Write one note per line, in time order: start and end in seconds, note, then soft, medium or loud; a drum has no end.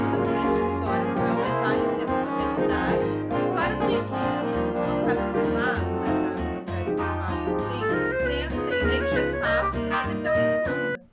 0.00 0.24 G#1 medium
0.00 0.14 F#3 medium
0.00 0.13 G#3 medium
0.00 0.13 A#3 medium
0.00 0.14 A#3 medium
0.00 0.13 C#4 medium
0.00 0.13 D#4 medium
0.00 0.15 F4 medium
0.00 0.15 G#4 medium
0.12 0.23 F#3 medium
0.12 0.23 G#3 medium
0.12 0.24 G#3 medium
0.12 0.23 A#3 medium
0.12 0.24 A#3 medium
0.12 0.24 C#4 medium
0.12 0.25 C#4 medium
0.12 0.24 F4 medium
0.12 0.24 F4 loud
0.24 0.54 C#2 loud
0.24 0.45 F#3 soft
0.24 0.82 G#3 medium
0.24 0.82 A#3 medium
0.24 0.45 A#3 medium
0.24 0.82 C#4 medium
0.24 0.82 F4 loud
0.24 0.46 F4 medium
0.24 0.46 G#4 medium
0.43 0.83 F#3 medium
0.43 0.83 G#3 medium
0.43 0.83 A#3 medium
0.43 0.84 C#4 medium
0.43 0.84 F4 medium
0.54 0.85 F2 loud
0.54 0.75 F#3 medium
0.54 0.75 A#3 medium
0.54 0.76 F4 medium
0.54 0.76 G#4 medium
0.85 1.06 G2 soft
0.85 1.15 G2 medium
0.85 1.06 F3 soft
0.85 1.01 F3 medium
0.85 1.02 A#3 medium
0.85 1.06 A#3 medium
0.85 1.02 C#4 medium
0.85 1.07 C#4 medium
0.85 1.05 G4 loud
1.03 1.14 F3 medium
1.03 1.14 A#3 medium
1.03 1.13 C#4 medium
1.03 1.16 G#4 medium
1.15 1.37 G2 medium
1.15 1.46 A#2 medium
1.15 1.35 F3 medium
1.15 1.33 F3 medium
1.15 1.37 F3 medium
1.15 1.33 G3 medium
1.15 1.35 A#3 medium
1.15 1.33 A#3 soft
1.15 1.37 A#3 medium
1.15 1.34 C#4 medium
1.15 1.33 C#4 medium
1.15 1.37 C#4 medium
1.15 1.34 F4 medium
1.15 1.35 G4 medium
1.34 1.46 G3 medium
1.34 1.46 C#4 medium
1.34 1.46 F4 medium
1.34 1.46 A#4 loud
1.45 1.67 C3 medium
1.45 1.76 C3 medium
1.45 1.67 G#3 medium
1.45 1.65 A#3 medium
1.45 1.68 A#3 medium
1.45 1.65 E4 medium
1.45 1.65 G#4 medium
1.45 1.65 C5 medium
1.50 1.68 E4 medium
1.66 1.95 E3 medium
1.66 2.06 E3 medium
1.66 1.95 G#3 medium
1.66 2.06 G#3 medium
1.66 1.94 A#3 medium
1.66 2.06 A#3 medium
1.66 1.96 C4 loud
1.66 2.06 C4 medium
1.66 2.06 D#4 medium
1.77 1.95 G#2 medium
1.77 1.97 C3 medium
1.77 1.98 G#3 medium
1.77 1.98 A#3 medium
1.77 1.99 E4 medium
1.95 2.07 E3 medium
1.95 2.06 G#3 medium
1.95 2.07 A#3 medium
1.95 2.07 D#4 medium
1.95 muted upright bass stroke soft
2.07 2.28 F2 soft
2.07 2.25 F2 medium
2.07 2.25 D#3 medium
2.07 2.28 D#3 soft
2.07 2.25 F3 medium
2.07 2.25 G#3 medium
2.07 2.29 G#3 soft
2.07 2.25 C4 loud
2.11 2.29 C4 soft
2.26 2.57 D#3 medium
2.26 2.57 F3 medium
2.26 2.57 G#3 medium
2.26 2.57 C#4 loud
2.26 muted upright bass stroke soft
2.38 2.68 D2 medium
2.38 2.58 F2 medium
2.38 2.59 D#3 medium
2.38 2.59 G#3 medium
2.38 2.60 C4 medium
2.57 2.68 D#3 medium
2.57 2.68 F3 medium
2.57 2.67 F3 medium
2.57 2.68 G#3 medium
2.57 2.68 C4 medium
2.57 2.68 D#4 medium
2.57 2.67 D#4 medium
2.68 2.79 D#2 medium
2.68 2.89 F2 soft
2.68 2.89 D#3 medium
2.68 3.01 F3 medium
2.68 3.02 G#3 medium
2.68 2.90 G#3 medium
2.68 3.02 C4 medium
2.68 2.90 C4 soft
2.68 3.01 D#4 loud
2.79 2.89 C2 medium
2.87 2.99 G#1 medium
2.87 3.28 D#3 medium
2.87 3.28 F3 medium
2.87 3.28 G#3 medium
2.87 3.28 C4 medium
2.87 3.28 D#4 medium
2.99 3.30 G#1 medium
2.99 3.20 F2 medium
2.99 3.20 D#3 medium
2.99 3.20 G#3 medium
2.99 3.21 C4 medium
3.30 3.60 A#1 medium
3.30 3.50 A#2 soft
3.30 3.47 D3 medium
3.30 3.47 G#3 medium
3.30 3.48 G#3 medium
3.30 3.51 G#3 soft
3.30 3.47 A#3 medium
3.30 3.47 C4 medium
3.30 3.48 C4 medium
3.30 3.51 C4 medium
3.30 3.48 D4 medium
3.30 3.47 F4 medium
3.30 3.48 F4 loud
3.34 3.52 D4 medium
3.49 3.61 D#3 medium
3.49 3.58 G#3 medium
3.49 3.59 C4 medium
3.49 3.61 F#4 loud
3.59 3.90 C2 medium
3.59 3.80 A#2 medium
3.59 3.68 G#3 medium
3.59 3.81 G#3 medium
3.59 3.69 C4 medium
3.59 3.81 C4 medium
3.59 3.69 D4 medium
3.59 3.82 D4 medium
3.59 3.69 F4 medium
3.80 3.90 D3 medium
3.80 3.86 F3 medium
3.80 3.90 G#3 medium
3.80 3.91 A#3 medium
3.80 3.91 C4 medium
3.80 3.86 C4 medium
3.80 3.86 D4 medium
3.80 3.91 G#4 medium
3.80 3.86 G#4 loud
3.89 4.21 G#1 loud
3.89 4.10 A#2 soft
3.89 3.99 G#3 medium
3.89 4.11 G#3 medium
3.89 4.12 C4 soft
3.89 3.99 D4 medium
3.89 4.12 D4 medium
3.89 4.00 F4 medium
3.89 4.00 A#4 medium
4.10 4.39 D3 medium
4.10 4.38 F3 medium
4.10 4.38 G#3 medium
4.10 4.39 C4 loud
4.21 4.52 A#1 medium
4.21 4.42 A#2 medium
4.21 4.42 G#3 medium
4.21 4.42 C4 medium
4.21 4.43 D4 medium
4.40 4.71 F3 medium
4.40 4.71 G3 medium
4.40 4.70 A#3 medium
4.40 4.71 D#4 loud
4.52 4.82 D#2 medium
4.52 4.73 D#3 soft
4.52 4.73 G3 medium
4.52 4.74 D4 soft
4.52 4.74 F4 soft
4.72 5.00 F3 medium
4.72 5.00 G3 medium
4.72 5.00 A#3 medium
4.72 5.01 D4 loud
4.82 5.13 C2 medium
4.82 5.03 D#3 medium
4.82 5.04 G3 medium
4.82 5.04 D4 medium
4.82 5.04 F4 medium
5.02 5.13 D#3 medium
5.02 5.14 F3 medium
5.02 5.13 G3 medium
5.02 5.14 G3 medium
5.02 5.13 A#3 medium
5.02 5.13 D4 medium
5.02 5.14 D#4 medium
5.02 5.13 F4 medium
5.13 5.44 D2 medium
5.13 5.33 D#3 medium
5.13 5.34 G3 medium
5.13 5.32 G3 medium
5.13 5.32 A#3 medium
5.13 5.32 D4 medium
5.13 5.35 D4 medium
5.13 5.32 F4 medium
5.13 5.35 F4 medium
5.33 5.73 D#3 medium
5.33 5.44 G3 medium
5.33 5.73 G3 medium
5.33 5.44 A#3 medium
5.33 5.73 A#3 medium
5.33 5.44 D4 medium
5.33 5.74 D4 medium
5.33 5.44 F4 medium
5.33 5.73 G4 medium
5.43 5.62 D#2 medium
5.43 5.64 D#3 medium
5.43 5.63 F3 medium
5.43 5.64 G3 medium
5.43 5.63 A#3 medium
5.43 5.65 D4 medium
5.43 5.64 D#4 medium
5.43 5.65 F4 medium
5.64 5.70 F3 medium
5.64 5.70 A#3 medium
5.64 5.69 D4 medium
5.64 5.70 G4 medium
5.64 muted upright bass stroke soft
5.75 6.05 F2 medium
5.75 5.95 F3 soft
5.75 6.64 F#3 medium
5.75 5.95 A3 medium
5.75 6.64 C4 medium
5.75 5.96 D#4 soft
5.75 6.64 D#4 medium
5.75 5.96 F#4 medium
5.75 6.64 A4 medium
6.05 6.36 F#2 medium
6.05 6.25 F3 medium
6.05 6.23 F#3 medium
6.05 6.26 A3 medium
6.05 6.23 A3 medium
6.05 6.23 C4 medium
6.05 6.26 D#4 medium
6.05 6.23 D#4 medium
6.05 6.23 F4 medium
6.05 6.27 F#4 medium
6.36 6.54 D#2 medium
6.36 6.56 F3 medium
6.36 6.57 A3 medium
6.36 6.57 D#4 medium
6.36 6.58 F#4 medium
6.56 muted upright bass stroke soft
6.67 6.85 F#2 medium
6.67 6.87 F3 medium
6.67 6.87 A3 medium
6.67 6.88 D#4 medium
6.67 6.88 F#4 medium
6.86 6.96 F3 medium
6.86 6.96 G#3 medium
6.86 6.96 C4 medium
6.86 6.97 D#4 medium
6.86 6.97 G4 medium
6.86 muted upright bass stroke soft
6.97 7.27 F2 medium
6.97 7.82 F3 medium
6.97 7.18 F3 soft
6.97 7.82 G#3 medium
6.97 7.18 G#3 medium
6.97 7.82 D#4 medium
6.97 7.19 D#4 medium
6.97 7.82 G4 medium
7.01 7.19 G4 medium
7.28 7.58 D#2 medium
7.28 7.48 F3 medium
7.28 7.48 G#3 medium
7.28 7.49 D#4 medium
7.28 7.49 G4 medium
7.46 7.57 F3 medium
7.46 7.57 G#3 medium
7.46 7.57 C4 medium
7.46 7.58 D#4 medium
7.46 7.57 G4 medium
7.58 7.88 G#1 medium
7.58 7.79 F3 medium
7.58 7.79 G#3 medium
7.58 7.80 D#4 medium
7.58 7.80 G4 medium
7.81 7.94 A4 medium
7.89 8.19 C2 medium
7.89 8.06 F3 medium
7.89 8.09 F3 medium
7.89 8.06 G#3 medium
7.89 8.10 G#3 medium
7.89 8.06 C4 medium
7.89 8.06 D#4 medium
7.89 8.10 D#4 medium
7.89 8.06 G4 medium
7.89 8.10 G4 medium
7.93 8.13 A#4 medium
8.12 8.27 C5 loud
8.19 8.49 C#2 medium
8.19 8.40 C#3 soft
8.19 8.40 F3 soft
8.19 8.41 B3 medium
8.19 8.41 D#4 medium
8.25 8.41 B4 medium
8.43 8.57 D#4 soft
8.50 8.80 F2 medium
8.50 8.70 C#3 medium
8.50 8.71 F3 medium
8.50 8.71 B3 medium
8.50 8.71 D#4 medium
8.55 8.70 G#4 medium
8.71 8.87 B4 loud
8.80 9.10 D#2 medium
8.80 9.01 C#3 soft
8.80 8.98 F3 medium
8.80 9.01 F3 soft
8.80 8.98 B3 medium
8.80 9.02 B3 medium
8.80 8.98 C#4 soft
8.80 8.98 D#4 soft
8.80 9.02 D#4 medium
8.80 8.98 G#4 medium
8.85 9.03 A#4 medium
9.01 9.18 C#5 loud
9.11 9.41 C#2 loud
9.11 9.32 C#3 medium
9.11 9.28 F3 soft
9.11 9.32 F3 medium
9.11 9.28 B3 soft
9.11 9.32 B3 medium
9.11 9.28 C#4 soft
9.11 9.29 D#4 soft
9.11 9.33 D#4 medium
9.11 9.29 G#4 medium
9.16 9.32 B4 loud
9.33 9.47 C#5 medium
9.41 9.72 C2 medium
9.41 9.62 C3 soft
9.41 9.62 G3 medium
9.41 9.63 A#3 soft
9.41 9.63 D#4 soft
9.45 9.61 D#5 medium
9.62 9.69 G4 medium
9.73 10.03 D#2 medium
9.73 9.93 C3 medium
9.73 9.93 G3 medium
9.73 9.94 A#3 medium
9.73 9.94 D#4 medium
9.90 9.99 D#3 medium
9.90 9.99 A#3 medium
9.90 9.99 C4 medium
9.90 9.99 G4 loud
10.03 10.15 G2 medium
10.03 10.23 C3 soft
10.03 10.24 G3 medium
10.03 10.24 A#3 medium
10.03 10.25 D#4 medium
10.14 10.23 D#2 medium
10.24 10.33 C2 medium
10.24 10.69 D#5 loud
10.34 10.52 A#2 medium
10.34 10.54 C3 medium
10.34 10.54 G3 medium
10.34 10.55 A#3 medium
10.34 10.55 D#4 medium
10.54 muted upright bass stroke soft
10.63 10.84 C#3 soft
10.63 10.95 C#3 medium
10.63 10.85 F3 soft
10.63 10.85 B3 medium
10.63 10.86 D4 medium
10.63 10.95 B4 medium